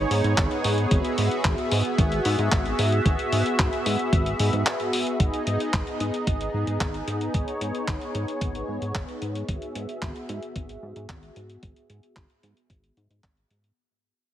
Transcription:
Already playing: B3 D#4 G#4 C#5
0.11 G#2, open hi-hat
0.24 G#2, closed hi-hat
0.38 G#1, kick, clap, closed hi-hat
0.51 closed hi-hat
0.64 G#2, open hi-hat
0.78 closed hi-hat
0.91 G#1 F#4 E5, kick, closed hi-hat
1.05 closed hi-hat
1.18 G#2, open hi-hat
1.31 closed hi-hat
1.45 G#1, kick, clap, closed hi-hat
1.58 closed hi-hat
1.72 G#2, open hi-hat
1.85 closed hi-hat
1.98 G#1, kick, closed hi-hat
2.12 closed hi-hat
2.25 G#2, open hi-hat
2.39 G#2, closed hi-hat
2.52 G#1, kick, clap, closed hi-hat
2.66 closed hi-hat
2.79 G#2, open hi-hat
2.92 closed hi-hat
3.06 G#1, kick, closed hi-hat
3.19 closed hi-hat
3.32 G#2, open hi-hat
3.46 closed hi-hat
3.59 G#1, kick, clap, closed hi-hat
3.73 closed hi-hat
3.86 G#2, open hi-hat
3.99 closed hi-hat
4.13 G#1, kick, closed hi-hat
4.26 closed hi-hat
4.39 G#2, open hi-hat
4.53 G#2, closed hi-hat
4.66 clap, closed hi-hat
4.80 closed hi-hat
4.93 open hi-hat
5.07 closed hi-hat
5.20 G#1 B3 D#4 G#4 D#5, kick, closed hi-hat
5.34 closed hi-hat
5.47 G#2, closed hi-hat
5.60 closed hi-hat
5.74 G#1, kick, clap, closed hi-hat
5.87 closed hi-hat
6.00 G#2, closed hi-hat
6.14 closed hi-hat
6.27 G#1, kick, closed hi-hat
6.41 closed hi-hat
6.54 G#2
6.67 G#2, closed hi-hat
6.81 G#1, kick, clap, closed hi-hat
6.94 closed hi-hat
7.08 G#2, closed hi-hat
7.21 closed hi-hat
7.34 G#1 C#5, kick, closed hi-hat
7.48 closed hi-hat
7.61 G#2, closed hi-hat
7.75 closed hi-hat
7.88 G#1, kick, clap, closed hi-hat
8.01 closed hi-hat
8.15 G#2, closed hi-hat
8.28 closed hi-hat
8.41 G#1, kick, closed hi-hat
8.55 closed hi-hat
8.68 G#2
8.82 G#2, closed hi-hat
8.95 G#1, kick, clap, closed hi-hat
9.08 closed hi-hat
9.22 G#2, closed hi-hat
9.35 closed hi-hat
9.49 G#1 F#4 G#4 E5, kick, closed hi-hat
9.62 closed hi-hat
9.75 G#2, closed hi-hat
9.89 closed hi-hat
10.02 G#1, kick, clap, closed hi-hat
10.16 closed hi-hat
10.29 G#2, closed hi-hat
10.43 closed hi-hat
10.56 G#1, kick, closed hi-hat
10.69 closed hi-hat
10.83 G#2
10.96 G#2, closed hi-hat
11.09 G#1, kick, clap, closed hi-hat
11.23 closed hi-hat
11.36 G#2, closed hi-hat
11.50 closed hi-hat
11.63 G#1, kick, closed hi-hat
11.76 closed hi-hat
11.90 G#2, closed hi-hat
12.03 closed hi-hat
12.16 G#1, kick, clap, closed hi-hat
12.30 closed hi-hat
12.43 G#2, closed hi-hat
12.57 closed hi-hat
12.70 G#1, kick, closed hi-hat
12.84 closed hi-hat
12.97 G#2, closed hi-hat
13.10 G#2, closed hi-hat
13.24 G#1, kick, clap, closed hi-hat
13.37 closed hi-hat
13.50 G#2, closed hi-hat
13.64 closed hi-hat

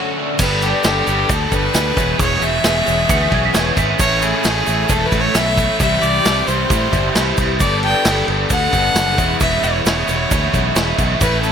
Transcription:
Already playing: D3 A3 C#4 F#4
0.18 A3
0.39 G1 G2 D3 G3 B3 D4 G4 A4 B4 G5 B5, kick, crash, shaker
0.62 G3 B3 D4 G4, crash, shaker
0.84 G1 G2 D3 G3 B3 D4 G4 A4, snare, crash, shaker
1.06 G1 G3 B3 D4 G4 A4, crash, shaker
1.28 D2 G3 B3 D4 G4 A4, kick, crash, shaker
1.51 G1 G2 D3 G3 B3 D4 G4 A4 B4, kick, crash, shaker
1.74 D2 G3 B3 D4 G4 A4, snare, crash, shaker
1.96 E1 E2 B2 E3 G#3 B3 C#4 G#4 E5 C#6, kick, crash, shaker
2.18 E1 E2 B2 E3 G#3 B3 G#4 C#5, kick, crash, shaker
2.41 E1 E3 G#3 B3 G#4 E5, crash, shaker
2.63 E1 E2 B2 E3 G#3 B3 C#4 G#4, snare, crash, shaker
2.86 E1 E3 G#3 B3 C#4 G#4, crash, shaker
3.08 D2 E3 G#3 B3 C#4 G#4 F#5, kick, crash, shaker
3.23 E5
3.30 B1 E2 B2 E3 G#3 B3 C#4 G#4 C#5, kick, crash
3.45 E5
3.54 E1 E3 G#3 B3 C#4 G#4 C#5, snare, crash, shaker
3.76 G#1 E3 G#3 B3 G#4 E5, kick, crash, shaker
3.98 A1 A2 E3 A3 C#4 E4 A4 C#5, kick, crash, shaker
4.20 A3 C#4 E4 G#4, crash, shaker
4.43 A1 A2 E3 A3 C#4 E4 A4, snare, crash, shaker
4.65 A1 C#4 E4 A4, crash, shaker
4.69 A3
4.88 E1 E3 A3 C#4 E4 A4, kick, crash, shaker
5.06 B4
5.11 A1 A2 E3 A3 C#4 E4 A4, kick, crash, shaker
5.21 C#5
5.33 B1 E3 A3 C#4 E4 A4 E5, snare, crash, shaker
5.57 A3 C#4 E4, kick, crash, shaker
5.79 C2 C3 E3 G3 C4 E4 G4 E5 C6, kick, crash, shaker
6.02 C2 G3 C4 E4 D5, crash, shaker
6.24 C2 C3 E3 G3 C4 E4 G4, snare, crash, shaker
6.46 C2 C4 E4 G4 C5, crash, shaker
6.50 G3
6.70 A2 E3 G3 C4 E4 G4, kick, crash, shaker
6.91 G1 G3 C4 E4 G4, kick, crash, shaker
6.95 C3 E3
7.15 C2 E3 G3 C4 E4 G4, snare, crash, shaker
7.37 C2 G3 C4 E4, kick, crash, shaker
7.60 G1 G2 D3 G3 B3 D4 G4 A4 D5 B5, kick, crash, shaker
7.64 G4
7.83 G3 B3 D4 G4 G5, crash
8.05 G1 G2 D3 G3 B3 D4 G4 A4, snare, crash, shaker
8.27 G1 G3 B3 D4 G4 A4, crash
8.50 D2 G3 B3 D4 G4 A4 F#5, kick, crash, shaker
8.71 G1 G3 B3 D4 G4 A4, kick, crash, shaker
8.75 G2 D3
8.95 F#1 G3 B3 D4 G4 A4, snare, crash, shaker
9.17 E1 E2 B2 E3 G#3 B3 C#4 E4 G#4 E5 C#6, kick, crash, shaker
9.39 E1 E2 B2 E3 G#3 B3 E4 E5, kick, crash, shaker
9.62 E1 E3 G#3 B3 E4 C#5, crash, shaker
9.84 E1 E2 B2 E3 G#3 B3 C#4 E4 C#5, snare, crash, shaker
10.07 E1 E3 G#3 B3 C#4 E4, crash, shaker
10.30 D2 E3 G#3 B3 C#4 E4, kick, crash, shaker
10.53 B1 E2 B2 E3 G#3 B3 C#4 E4, kick, crash, shaker
10.75 E1 E3 G#3 B3 C#4 E4, snare, crash, shaker
10.97 B1 E3 G#3 B3 E4, kick, crash, shaker
11.20 A1 A2 E3 A3 C#4 E4 A4 B4, kick, crash, shaker
11.43 A3 C#4 E4 A4, crash, shaker

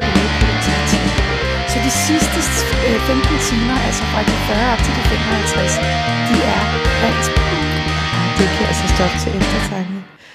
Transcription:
Already playing: D2 D3 A3 D4 F5
0.15 D2, snare, crash
0.41 A2, kick
0.65 D2, snare
0.91 A#1, snare
1.06 snare
1.16 C2 C3 G3 C4 G4, kick, crash
1.29 A#4
1.41 C2 C5, crash
1.55 F5
1.68 C2, crash
1.94 G2 C3 G3 C4, crash
2.21 C2, snare, crash
2.46 C2 C3 G3 C4, crash
2.57 A#4
2.70 C2 C3 G3 C5, kick, crash
2.75 C4
2.95 C2 G4
2.99 crash
3.23 G1 G2 D3 G3, kick, crash
3.50 G1, crash
3.75 G1, crash
4.01 D2 D3 G3, crash
4.05 G2
4.27 G1, snare, crash
4.51 G1 G2 D3 G3, crash
4.76 D2 G2 D3 G3, kick, crash
5.04 D#2 D#3 A#3 D#4, kick, crash
5.30 D#2 G4, crash
5.42 A#4
5.55 D#2 C5, crash
5.71 F5
5.81 D#2 D#3 A#3 D#4, crash
6.07 A#2, crash
6.32 D#2 D#3 A#3 D#4, snare, crash
6.57 D#2 A#3 D#4, crash
6.61 D#3
6.73 A#4
6.85 D#2 C5, kick, crash
7.08 D#2 D#3 A#3 D#4 G4, crash
7.36 D#2, kick, crash
7.61 D#2, crash
7.86 D#2 D#3 A#3 D#4, crash
8.12 A#2, crash
8.37 D#2 D#3 A#3 D#4, snare, crash
8.63 D#2 D#3 A#3 D#4, crash
8.78 snare
8.89 D#2, kick, crash
9.14 D#2, crash
9.38 G1 G2, snare
9.42 D3 G3

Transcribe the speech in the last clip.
øget produktivitet. Så de sidste 15 øh, timer, altså fra de 40 op til de 55, de er ren spild. Ja, det giver altså stof til eftertanke.